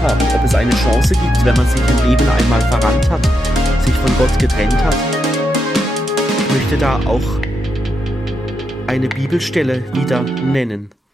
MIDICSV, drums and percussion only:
0, 0, Header, 1, 2, 480
1, 0, Start_track
1, 0, Key_signature, -4, "major"
1, 0, Tempo, 419580
1, 1783, Time_signature, 4, 2, 24, 8
1, 12067, End_track
2, 0, Start_track
2, 0, Title_t, "Drums"
2, 101, Note_on_c, 9, 42, 64
2, 216, Note_off_c, 9, 42, 0
2, 229, Note_on_c, 9, 42, 66
2, 341, Note_off_c, 9, 42, 0
2, 341, Note_on_c, 9, 42, 74
2, 456, Note_off_c, 9, 42, 0
2, 581, Note_on_c, 9, 42, 60
2, 583, Note_on_c, 9, 36, 62
2, 696, Note_off_c, 9, 42, 0
2, 697, Note_off_c, 9, 36, 0
2, 822, Note_on_c, 9, 38, 120
2, 822, Note_on_c, 9, 42, 77
2, 937, Note_off_c, 9, 38, 0
2, 937, Note_off_c, 9, 42, 0
2, 1063, Note_on_c, 9, 42, 64
2, 1177, Note_off_c, 9, 42, 0
2, 1190, Note_on_c, 9, 42, 63
2, 1191, Note_on_c, 9, 36, 112
2, 1302, Note_off_c, 9, 42, 0
2, 1302, Note_on_c, 9, 42, 80
2, 1305, Note_off_c, 9, 36, 0
2, 1417, Note_off_c, 9, 42, 0
2, 1542, Note_on_c, 9, 42, 63
2, 1657, Note_off_c, 9, 42, 0
2, 1783, Note_on_c, 9, 36, 116
2, 1783, Note_on_c, 9, 42, 80
2, 1897, Note_off_c, 9, 42, 0
2, 1898, Note_off_c, 9, 36, 0
2, 2024, Note_on_c, 9, 42, 67
2, 2139, Note_off_c, 9, 42, 0
2, 2151, Note_on_c, 9, 42, 70
2, 2263, Note_off_c, 9, 42, 0
2, 2263, Note_on_c, 9, 42, 77
2, 2377, Note_off_c, 9, 42, 0
2, 2501, Note_on_c, 9, 42, 60
2, 2616, Note_off_c, 9, 42, 0
2, 2742, Note_on_c, 9, 38, 112
2, 2742, Note_on_c, 9, 42, 77
2, 2856, Note_off_c, 9, 38, 0
2, 2856, Note_off_c, 9, 42, 0
2, 2982, Note_on_c, 9, 42, 67
2, 3096, Note_off_c, 9, 42, 0
2, 3109, Note_on_c, 9, 42, 67
2, 3221, Note_off_c, 9, 42, 0
2, 3221, Note_on_c, 9, 42, 84
2, 3336, Note_off_c, 9, 42, 0
2, 3461, Note_on_c, 9, 42, 68
2, 3464, Note_on_c, 9, 36, 61
2, 3576, Note_off_c, 9, 42, 0
2, 3578, Note_off_c, 9, 36, 0
2, 3702, Note_on_c, 9, 42, 85
2, 3703, Note_on_c, 9, 36, 120
2, 3817, Note_off_c, 9, 42, 0
2, 3818, Note_off_c, 9, 36, 0
2, 3943, Note_on_c, 9, 42, 68
2, 4058, Note_off_c, 9, 42, 0
2, 4071, Note_on_c, 9, 42, 74
2, 4183, Note_off_c, 9, 42, 0
2, 4183, Note_on_c, 9, 42, 80
2, 4297, Note_off_c, 9, 42, 0
2, 4424, Note_on_c, 9, 36, 59
2, 4424, Note_on_c, 9, 42, 64
2, 4538, Note_off_c, 9, 36, 0
2, 4538, Note_off_c, 9, 42, 0
2, 4664, Note_on_c, 9, 38, 114
2, 4664, Note_on_c, 9, 42, 80
2, 4778, Note_off_c, 9, 38, 0
2, 4778, Note_off_c, 9, 42, 0
2, 4904, Note_on_c, 9, 42, 68
2, 5019, Note_off_c, 9, 42, 0
2, 5032, Note_on_c, 9, 36, 107
2, 5033, Note_on_c, 9, 42, 69
2, 5145, Note_off_c, 9, 42, 0
2, 5145, Note_on_c, 9, 42, 82
2, 5146, Note_off_c, 9, 36, 0
2, 5259, Note_off_c, 9, 42, 0
2, 5384, Note_on_c, 9, 42, 70
2, 5499, Note_off_c, 9, 42, 0
2, 5625, Note_on_c, 9, 42, 85
2, 5739, Note_off_c, 9, 42, 0
2, 5865, Note_on_c, 9, 42, 71
2, 5979, Note_off_c, 9, 42, 0
2, 5992, Note_on_c, 9, 42, 73
2, 6105, Note_off_c, 9, 42, 0
2, 6105, Note_on_c, 9, 42, 85
2, 6220, Note_off_c, 9, 42, 0
2, 6344, Note_on_c, 9, 42, 63
2, 6458, Note_off_c, 9, 42, 0
2, 6584, Note_on_c, 9, 38, 114
2, 6584, Note_on_c, 9, 42, 86
2, 6699, Note_off_c, 9, 38, 0
2, 6699, Note_off_c, 9, 42, 0
2, 6823, Note_on_c, 9, 42, 73
2, 6938, Note_off_c, 9, 42, 0
2, 6951, Note_on_c, 9, 42, 67
2, 7063, Note_off_c, 9, 42, 0
2, 7063, Note_on_c, 9, 42, 88
2, 7178, Note_off_c, 9, 42, 0
2, 7192, Note_on_c, 9, 38, 53
2, 7304, Note_off_c, 9, 38, 0
2, 7304, Note_on_c, 9, 38, 83
2, 7304, Note_on_c, 9, 42, 71
2, 7418, Note_off_c, 9, 38, 0
2, 7418, Note_off_c, 9, 42, 0
2, 7431, Note_on_c, 9, 38, 84
2, 7543, Note_on_c, 9, 42, 79
2, 7543, Note_on_c, 9, 49, 83
2, 7545, Note_off_c, 9, 38, 0
2, 7657, Note_off_c, 9, 42, 0
2, 7657, Note_off_c, 9, 49, 0
2, 7783, Note_on_c, 9, 42, 64
2, 7897, Note_off_c, 9, 42, 0
2, 7912, Note_on_c, 9, 42, 66
2, 8024, Note_off_c, 9, 42, 0
2, 8024, Note_on_c, 9, 42, 77
2, 8139, Note_off_c, 9, 42, 0
2, 8263, Note_on_c, 9, 42, 57
2, 8378, Note_off_c, 9, 42, 0
2, 8504, Note_on_c, 9, 26, 91
2, 8504, Note_on_c, 9, 42, 75
2, 8618, Note_off_c, 9, 26, 0
2, 8618, Note_off_c, 9, 42, 0
2, 8744, Note_on_c, 9, 42, 67
2, 8858, Note_off_c, 9, 42, 0
2, 8871, Note_on_c, 9, 42, 62
2, 8982, Note_off_c, 9, 42, 0
2, 8982, Note_on_c, 9, 42, 79
2, 9097, Note_off_c, 9, 42, 0
2, 9222, Note_on_c, 9, 42, 65
2, 9337, Note_off_c, 9, 42, 0
2, 9463, Note_on_c, 9, 42, 77
2, 9577, Note_off_c, 9, 42, 0
2, 9702, Note_on_c, 9, 42, 62
2, 9817, Note_off_c, 9, 42, 0
2, 9830, Note_on_c, 9, 42, 64
2, 9943, Note_off_c, 9, 42, 0
2, 9943, Note_on_c, 9, 42, 75
2, 10057, Note_off_c, 9, 42, 0
2, 10182, Note_on_c, 9, 42, 56
2, 10297, Note_off_c, 9, 42, 0
2, 10423, Note_on_c, 9, 26, 91
2, 10423, Note_on_c, 9, 42, 72
2, 10537, Note_off_c, 9, 26, 0
2, 10537, Note_off_c, 9, 42, 0
2, 10664, Note_on_c, 9, 42, 62
2, 10778, Note_off_c, 9, 42, 0
2, 10792, Note_on_c, 9, 42, 61
2, 10903, Note_off_c, 9, 42, 0
2, 10903, Note_on_c, 9, 42, 75
2, 11018, Note_off_c, 9, 42, 0
2, 11144, Note_on_c, 9, 42, 61
2, 11258, Note_off_c, 9, 42, 0
2, 11383, Note_on_c, 9, 42, 77
2, 11497, Note_off_c, 9, 42, 0
2, 11623, Note_on_c, 9, 42, 58
2, 11737, Note_off_c, 9, 42, 0
2, 11750, Note_on_c, 9, 42, 63
2, 11864, Note_off_c, 9, 42, 0
2, 11864, Note_on_c, 9, 42, 70
2, 11978, Note_off_c, 9, 42, 0
2, 12067, End_track
0, 0, End_of_file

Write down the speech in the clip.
haben, ob es eine Chance gibt, wenn man sich im Leben einmal verrannt hat, sich von Gott getrennt hat. Ich möchte da auch eine Bibelstelle wieder nennen.